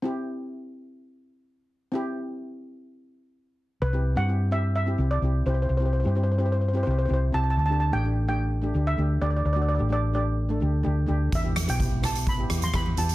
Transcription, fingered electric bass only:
\new Staff \with { instrumentName = "Fingered electric bass" } { \clef bass \time 4/4 \key c \lydian \tempo 4 = 128 r1 | r1 | c,8. g,4.~ g,16 c,8 c,8 c,8 | c,8. g,4.~ g,16 c,8 c,8 c,8 |
d,8. a,,4.~ a,,16 d,8 d,8 d,8 | d,8. a,,4.~ a,,16 d,8 d,8 d,8 | e,8. b,,4.~ b,,16 e,8 e,8 e,8 | }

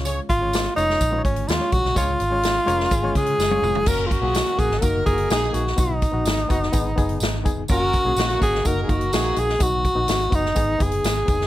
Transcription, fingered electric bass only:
\new Staff \with { instrumentName = "Fingered electric bass" } { \clef bass \time 4/4 \key fis \major \tempo 4 = 126 cis,8 gis,,4 eis,,8 ais,,8 gis,,8 dis,16 r16 ais,,16 b,,16 | cis,8 gis,,4 eis,,8 gis,,8 cis8 fis,,8 eis,,8 | fis,,8. b,,8 r16 ais,,16 gis,,16 fis,,8 fis,,8 ais,,8 ais,,8 | b,,8. ais,,16 gis,,8 fis,,8 gis,,8 fis,,8 gis,,8 eis,,8 |
fis,,8. b,,16 ais,,8 gis,,8 fis,,8 fis,,8 ais,,8 ais,,8 | b,,8. ais,,16 gis,,8 fis,,8 gis,,8 fis,,8 gis,,8 eis,,8 | }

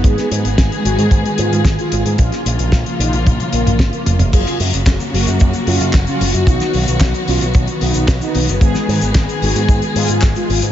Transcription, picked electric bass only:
\new Staff \with { instrumentName = "Picked electric bass" } { \clef bass \time 4/4 \key fis \major \tempo 4 = 112 gis,,16 r16 gis,16 gis,,16 gis,,16 r16 gis,,16 gis,16 gis,16 r16 gis,16 gis,16 gis,,16 r16 gis,,16 gis,16 | ais,,16 r16 ais,,16 ais,,16 ais,,16 r16 ais,,16 ais,,16 ais,,16 r16 ais,,16 ais,,16 gis,,16 r16 eis,,16 eis,,16 | fis,,16 r16 fis,16 fis,,16 fis,,16 r16 fis,,16 fis,16 fis,16 r16 fis,16 fis,16 fis,,16 r16 fis,,16 fis,16 | b,,16 r16 b,,16 b,,16 b,,16 r16 b,,16 b,,16 b,,16 r16 b,,16 b,,16 b,,16 r16 b,,16 fis,,16 |
gis,,16 r16 gis,16 gis,,16 gis,,16 r16 gis,,16 gis,16 gis,16 r16 gis,16 gis,16 gis,,16 r16 gis,,16 gis,16 | }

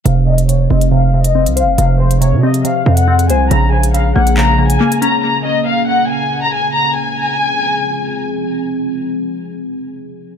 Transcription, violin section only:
\new Staff \with { instrumentName = "Violin section" } { \time 4/4 \key f \minor \tempo 4 = 139 f''8 ees''8 des''8 ees''8 f''8. ees''8. f''8 | f''8 c''8 des''8 ees''8 f''8. ges''8. aes''8 | bes''8 aes''8 f''8 ges''8 bes''8. aes''8. bes''8 | bes''8 ees''8 f''8 ges''8 aes''8. bes''16 aes''8 bes''8 |
aes''2. r4 | r1 | }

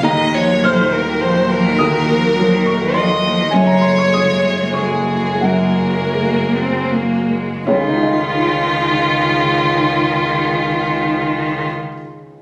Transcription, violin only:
\new Staff \with { instrumentName = "Violin" } { \time 3/4 \key des \major \tempo 4 = 86 ees''8 des''8 c''8 bes'8 c''8 bes'8~ | bes'2 ees''4 | des''2 aes'4 | bes'2~ bes'8 r8 |
f'2.~ | f'2. | }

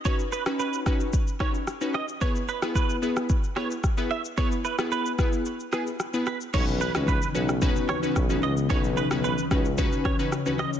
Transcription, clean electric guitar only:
\new Staff \with { instrumentName = "Clean electric guitar" } { \time 4/4 \key b \mixolydian \tempo 4 = 111 cis''16 r16 b'16 r16 b'8 r4 cis''16 r8. dis''16 r16 | cis''16 r16 b'16 r16 b'8 r4 cis''16 r8. e''16 r16 | cis''16 r16 b'16 r16 b'8 r4 gis'16 r8. b'16 r16 | cis''16 r16 b'16 r16 b'8 r4 cis''16 r8. dis''16 r16 |
cis''16 r16 b'16 r16 b'8 r4 cis''16 r8. dis''16 r16 | }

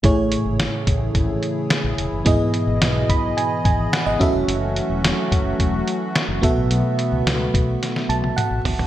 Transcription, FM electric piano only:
\new Staff \with { instrumentName = "FM electric piano" } { \time 4/4 \key a \lydian \tempo 4 = 108 << { a,4. r2 r8 | gis,4. b''8 gis''8 gis''8 fis''16 dis''16 e''8 | r2. r8 b,8~ | b,4 r4. a''8 fis''4 | } \\ { <a e' gis' cis''>1 | <b e' gis' dis''>2.~ <b e' gis' dis''>8 <cis' fis' a' e''>8~ | <cis' fis' a' e''>2.~ <cis' fis' a' e''>8 <b fis' a' e''>8~ | <b fis' a' e''>2.~ <b fis' a' e''>8 r8 | } >> }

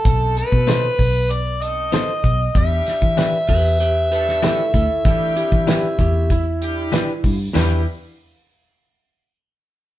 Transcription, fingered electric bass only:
\new Staff \with { instrumentName = "Fingered electric bass" } { \clef bass \time 4/4 \key e \minor \tempo 4 = 96 b,,8. b,8. b,,2 b,,8 | e,8 r16 e8. e,2 d,16 r16 | e8. e8. e,2 g,8 | e,8 r2. r8 | }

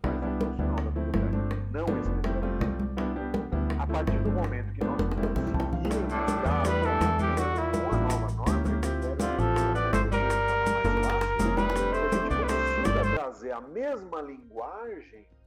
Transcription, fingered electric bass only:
\new Staff \with { instrumentName = "Fingered electric bass" } { \clef bass \time 4/4 \key c \major \tempo 4 = 164 c,4. d,4. g,,4~ | g,,4. f,,4. c,4~ | c,4. d,4. g,,4~ | g,,4. f,,4 b,,8 c,4~ |
c,4. e,4. e,4~ | e,4. a,,4. d,4~ | d,4. a,,4. g,,4~ | g,,4. fis,,4. f,,4~ |
f,,4. c,4. g,,4 | }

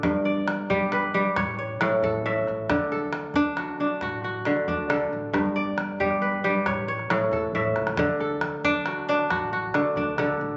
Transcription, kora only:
<<
  \new Staff \with { instrumentName = "Kora" } { \time 12/8 \key d \major \tempo 4. = 91 a'8 d''4 g'8 b'8 g'8 cis''8 cis''4 a'8 e''4~ | e''8 a'4 d'8 fis'8 d'8 fis'8 fis'4 d'8 a'4~ | a'8 d''4 g'8 b'8 g'8 cis''8 cis''4 a'8 e''4~ | e''8 a'4 d'8 fis'8 d'8 fis'8 fis'4 d'8 a'4 | }
  \new Staff \with { instrumentName = "Kora" } { \clef bass \time 12/8 \key d \major g,4 r8 g4 g8 r4 a,4 a,4 | d4 r8 d'4 d'4 r8 d4 d4 | g,4 r8 g4 g8 r4 a,4 a,4 | d4 r8 d'4 d'4 r8 d4 d4 | }
>>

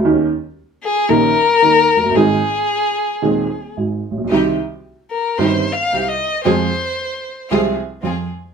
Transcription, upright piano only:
\new Staff \with { instrumentName = "Upright piano" } { \clef bass \time 4/4 \key aes \major \tempo 4 = 113 <ees, ees bes des' g'>8 r4. <bes,, bes, ees bes des' g'>8 r8 <ees, ees>8 r32 f,,32 ges,,32 g,,32 | <aes,, aes, ees aes c' aes'>8 r4. <ees,, ees, ees aes c' aes'>8 r8 <aes,, aes,>8 r32 a,,32 bes,,32 ces,32 | <c, c ees g c' g'>8 r4. <g,, g, ees g c' g'>8 r8 <c, c>8 r8 | <f, f aes c' aes'>8 r4. <c, c f aes c' aes'>8 r8 <f, f>8 r8 | }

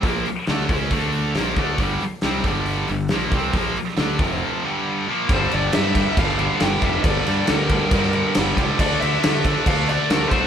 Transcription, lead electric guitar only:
\new Staff \with { instrumentName = "Lead electric guitar" } { \time 4/4 \key g \dorian \tempo 4 = 137 r1 | r1 | r1 | c''8 d''8 e''4 f''4 g''8 e''8 |
d''4 bes'2 r4 | d''8 e''4 r8 f''8 d''8 bes'8 c''8 | }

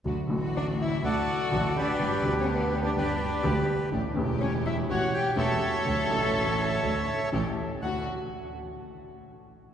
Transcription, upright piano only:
\new Staff \with { instrumentName = "Upright piano" } { \clef bass \time 4/4 \key d \major \tempo 4 = 124 <d, d fis a fis'>8 <a,, a, d fis a fis'>4. <d, d fis a fis'>8 r8 <a,, a, d fis a fis'>8 r8 | <g,, g, d g b g'>8 <d, d g b g'>4. <g,, g, d g b g'>8 r8 <d, d g b g'>8 r8 | <a,, a, e a cis' g'>8 <e,, e, e a cis' g'>4. <a,, a, e a cis' g'>8 r8 <e,, e, e a cis' g'>8 r8 | <d, d fis a d' a'>8 <a,, a, fis a d' a'>4. <d, d fis a d' a'>8 r8 <a,, a, e a cis' g'>8 r8 |
<d, a d' fis'>8 r2. r8 | }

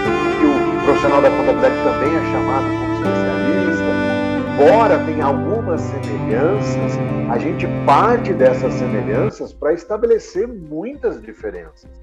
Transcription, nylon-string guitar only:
\new Staff \with { instrumentName = "Nylon-string guitar" } { \time 3/4 \key d \dorian \tempo 4 = 58 <d, a'>8 f'8 a'4 a'4 | <g g'>8 d'8 g'8 d'8 g'8 c'16 d'16 | d,16 c'16 a16 d'16 a16 d'16 d,16 c'16 a16 d'16 a16 d'16 | }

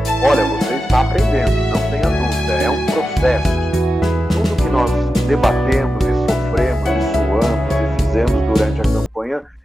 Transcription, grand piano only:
<<
  \new Staff \with { instrumentName = "Grand piano" } { \time 4/4 \key cis \phrygian \tempo 4 = 106 <e' a' cis'' e''>4 <e' a' cis'' fis''>4 <a e' cis'' fis''>4 <e' a' cis'' fis''>8 <fis' a' d'' e''>8~ | <fis' a' d'' e''>4 <fis' a' d'' e''>4 <e' gis' b' e''>4 <e' gis' b' e''>4 | r4. <fis' d''>4. <b' e''>8 <gis' e''>8 | <cis'' fis''>8 <gis' e''>8 <gis' e''>8 <e' cis''>4. r4 | }
  \new Staff \with { instrumentName = "Grand piano" } { \clef bass \time 4/4 \key cis \phrygian r2. r8 a,8~ | a,4 r4 b,4. r8 | <fis b d'>8 r2 <fis b d'>8 r4 | <e gis cis'>8 r2. <e a cis'>8 | }
>>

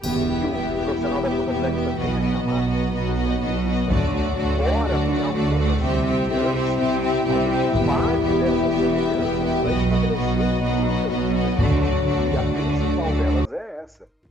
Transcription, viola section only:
\new Staff \with { instrumentName = "Viola section" } { \time 4/4 \key e \minor \tempo 4 = 124 b8 b8 b8 b8 b8 b8 b8 b8 | b8 b8 b8 b8 b8 b8 b8 b8 | a8 a8 a8 a8 a8 a8 a8 a8 | c'8 c'8 c'8 c'8 c'8 c'8 c'8 c'8 |
b8 b8 b8 b8 b8 b8 b8 b8 | b8 b8 b8 b8 b8 b8 b8 b8 | a8 a8 a8 a8 a8 a8 a8 a8 | }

